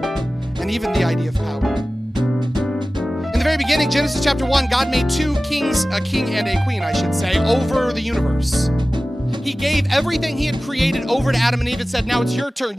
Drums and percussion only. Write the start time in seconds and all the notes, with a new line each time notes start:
0.02 snare
0.15 kick, snare, hi-hat pedal
0.41 snare
0.55 brush sweep, kick, snare
0.95 kick, snare, hi-hat pedal
1.35 kick, snare
1.61 kick
1.75 brush sweep, kick, snare
2.15 kick, snare, hi-hat pedal
2.41 snare
2.54 kick, snare, hi-hat pedal
2.80 snare
2.94 brush sweep, kick, snare
3.35 kick, snare
3.74 kick, snare, hi-hat pedal
4.00 snare
4.14 brush sweep, kick, snare
4.53 kick, snare, hi-hat pedal
4.80 snare
4.94 kick, snare, hi-hat pedal
5.20 snare
5.34 brush sweep, kick, snare
5.73 kick, snare, hi-hat pedal
6.00 snare
6.14 kick, snare
6.53 brush sweep, kick, snare
6.93 kick, snare, hi-hat pedal
7.20 snare
7.33 kick, snare, hi-hat pedal
7.59 snare
7.73 brush sweep, kick, snare
8.13 kick, snare
8.52 kick, snare, hi-hat pedal
8.78 snare
8.92 brush sweep, snare
9.33 snare
9.58 snare
9.72 snare
9.98 snare
10.12 brush sweep, snare
10.52 snare
10.78 snare
10.92 snare
11.32 brush sweep, snare
11.72 snare
11.97 snare
12.11 snare
12.37 snare